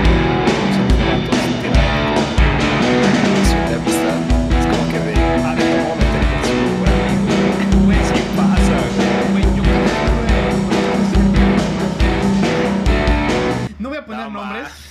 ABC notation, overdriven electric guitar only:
X:1
M:4/4
L:1/16
Q:1/4=140
K:Em
V:1 name="Overdriven electric guitar" clef=bass
[E,,B,,E,]4 [G,,D,G,]3 [E,,B,,] [E,,B,,] [A,,E,] [E,,B,,]2 [E,,B,,] [E,,B,,]2 [E,,B,,] | [D,A,D]4 z2 [G,,D,G,]2 [D,A,D]2 [B,,F,B,]2 [G,,D,] [E,,B,,] [G,,D,G,]2 | [E,B,E]2 [E,B,]2 [E,B,E]2 [E,B,]2 [E,B,]2 [E,B,E]2 [E,B,]2 [E,B,]2 | [E,B,E]2 [E,B,]2 [E,B,E]2 [E,B,]2 [D,A,D]2 [D,A,D]2 [B,,F,B,]2 [B,,F,]2 |
[E,G,B,]2 [E,G,]2 [E,G,B,]2 [E,G,]2 [E,G,]2 [E,G,B,]2 [E,G,]2 [E,G,]2 | [E,G,B,]2 [E,G,]2 [E,G,B,]2 [E,G,]2 [E,G,]2 [E,G,B,]2 [D,A,D]2 [D,A,]2 | [E,G,B,]2 [E,G,]2 [E,G,B,]2 [E,G,]2 [E,G,]2 [E,G,B,]2 [E,G,]2 [E,G,]2 | [E,G,B,]2 [E,G,]2 [E,G,B,]2 [E,G,]2 [D,A,D]2 [D,A,D]2 [B,,F,B,]2 [B,,F,]2 |]